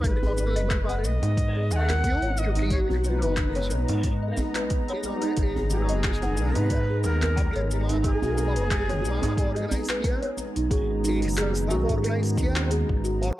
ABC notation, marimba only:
X:1
M:4/4
L:1/16
Q:"Swing 16ths" 1/4=90
K:G#m
V:1 name="Marimba"
z G2 d2 f z D z G2 A z c z D | z F2 B z c z D z d z B z c z D | z G2 d2 f z D z G2 A z c z D | z F2 B z c z D z d z B z c z D |
G z D2 G2 F2 A z D2 G2 F z |]